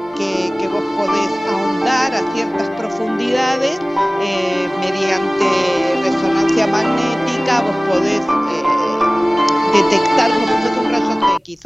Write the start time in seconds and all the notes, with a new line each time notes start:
Already playing: D2 F3 F4 A4 A5
0.14 D4
0.32 A2 F4
0.51 F4 A4
0.70 D4 F4
0.89 D4 A4
1.08 A2 D4 D6
1.26 A4 D5
1.45 F4 D5
1.63 D4
1.82 A2 G5
1.99 A4
2.18 D4 F4
2.36 D4
2.54 G2 G4 A5
2.72 G4 F5
2.90 F4 F5
3.07 D4 G4
3.26 D3 B4
3.44 G4 B4
3.62 F4 G4
3.80 D4 D5
3.96 D3 G4 B5
4.16 G4 F5
4.33 F4 F5
4.51 D4 G4
4.70 D3
4.87 G4 D5
5.04 F4 G4
5.23 D4
5.40 C2 E3 C4 C6
5.58 G4 C5
5.75 E4 C5
5.94 C4
6.12 G2 E4
6.30 E4 G4
6.47 C4 E4
6.66 C4 G4
6.83 G2 C4 E6
7.01 G4 C5
7.20 E4 C5
7.37 C4
7.57 G2
7.74 G4
7.92 C4 E4
8.11 C4
8.28 D2 F3 D4 A4 D6
8.46 F4 D5
8.64 D4 D5 C6
8.82 A3 D4
9.00 A2 F4 D6
9.19 F4
9.37 D4 C6
9.55 A3 A4
9.73 A2 D4 B5
9.92 F4 D5
10.10 D4 D5 A5
10.29 A3 D4
10.47 A2 G5
10.65 F4 A4
10.84 D4 A5
11.03 A3
11.21 D2 F3 D4 A4 B5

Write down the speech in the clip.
que, vos podés ahondar a ciertas profundidades eh, mediante resonancia magnética, vos podés... Eh, detectar como si fuese un rayo X.